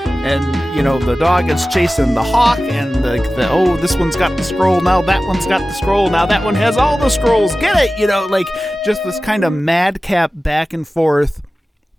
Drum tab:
CC |----------------|x---------------|----------------|----------------|
HH |x-xxx-oxx-xxx-ox|x-xxx-oxx-xxx-xx|x-xxx-oxx-xxx-xx|x-xxx-oxx-xxx-xx|
CP |--------x-x-xxxx|----------------|----------------|----------------|
SD |----o-----------|----o-------o---|----o-------o---|----o-------o---|
BD |o-----o-o-------|o-------o-o-----|o-------o-o-----|o-------o-o-----|

CC |----------------|
HH |----------------|
CP |----------------|
SD |o---------------|
BD |o---------------|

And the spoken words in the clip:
and you know the dog is chasing the hawk and the, the oh this one's got the scroll now that one's got the scroll now that one has all the scrolls get it you know like just this kind of madcap back and forth